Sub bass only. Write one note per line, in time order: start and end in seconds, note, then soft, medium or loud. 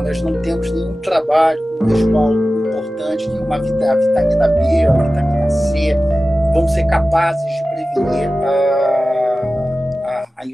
0.00 0.91 A#1 medium
1.86 2.22 A1 loud
3.27 3.39 E1 medium
3.41 3.76 G1 medium
4.17 4.53 A1 medium
4.56 4.91 D#2 medium
4.94 5.59 D2 loud
5.57 7.07 C2 medium
8.02 8.38 G1 loud
9.42 9.55 D#1 medium
9.56 9.91 F1 loud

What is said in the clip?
Nós não temos nenhum trabalho com um respaldo importante que uma a vitamina B, a vitamina C vão ser capazes de prevenir a, a,